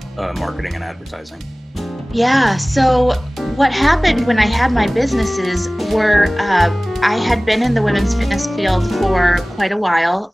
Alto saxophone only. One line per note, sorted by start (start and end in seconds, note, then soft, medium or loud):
3.74 3.90 G4 medium
3.88 4.10 D#4 medium
4.09 4.54 A#3 medium
5.12 5.49 G4 medium
5.48 5.80 F4 medium
5.81 6.19 D#4 medium
6.17 6.50 A#4 medium
6.51 6.87 G#4 medium
6.86 7.31 F#4 medium
7.90 8.05 G#3 medium
8.03 8.26 A#3 medium
8.24 8.40 C#4 medium
8.39 8.57 D4 medium
8.57 8.73 D#4 medium
8.71 8.94 F4 medium
8.93 9.04 F#4 medium
9.05 9.36 G4 medium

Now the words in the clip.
uh, marketing and advertising? Yeah. So what happened when I had my businesses were uh, I had been in the women's fitness field for quite a while.